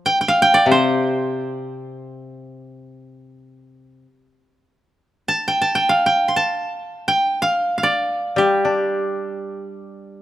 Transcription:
0.00 1.36 F3 soft
0.06 0.21 G5 medium
0.21 0.42 G5 soft
0.28 1.73 F5 medium
0.42 1.77 G5 medium
0.54 2.14 D5 medium
0.66 4.04 C3 soft
0.71 3.06 C5 medium
5.28 5.61 A5 medium
5.48 5.75 G5 medium
5.62 6.36 A5 medium
5.75 6.06 G5 medium
5.89 7.34 F5 medium
6.06 7.08 G5 medium
6.28 7.42 C6 soft
6.36 7.62 A5 medium
7.08 8.43 G5 medium
7.42 7.77 F5 medium
7.78 9.22 F5 soft
7.83 9.43 D5 medium
8.36 10.22 G3 soft
8.36 10.22 G4 medium
8.65 10.22 D4 soft

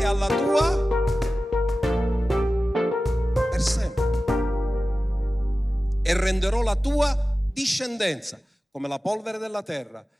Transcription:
0.00 0.26 G1 loud
0.30 0.43 F3 medium
0.30 0.44 A#3 medium
0.30 0.44 D4 medium
0.30 0.44 G4 medium
0.30 0.41 A#4 medium
0.30 cajon slap loud
0.46 0.56 G4 medium
0.60 1.09 G1 loud
0.60 cajon bass medium
0.91 1.02 A#4 medium
1.07 1.42 F1 medium
1.07 cajon bass loud
1.22 cajon slap loud
1.53 1.76 G1 medium
1.53 1.63 A#4 medium
1.69 cajon slap medium
1.83 2.71 A#1 loud
1.83 2.26 F3 medium
1.83 2.26 A#3 medium
1.83 2.26 D4 medium
1.83 2.26 A4 loud
1.83 cajon bass loud
2.30 2.42 F3 medium
2.30 2.42 A#3 medium
2.30 2.42 D4 medium
2.30 2.40 G4 medium
2.30 2.42 A4 medium
2.30 cajon bass medium
2.75 2.88 F3 medium
2.75 2.88 A#3 medium
2.75 2.88 D4 medium
2.75 2.86 A4 medium
2.75 2.89 A4 medium
2.91 3.01 A#4 medium
3.06 3.41 A#1 loud
3.06 cajon bass medium
3.36 3.47 C5 medium
3.36 cajon bass medium
3.52 3.86 A1 loud
3.67 cajon slap loud
3.97 4.21 A#1 medium
3.97 4.08 A#4 medium
3.97 cajon bass medium
4.14 cajon slap medium
4.28 7.49 G1 loud
4.28 7.86 F3 medium
4.28 7.87 A#3 medium
4.28 7.87 D4 medium
4.28 7.87 G4 loud
4.28 6.08 A#4 medium
4.28 cajon bass loud

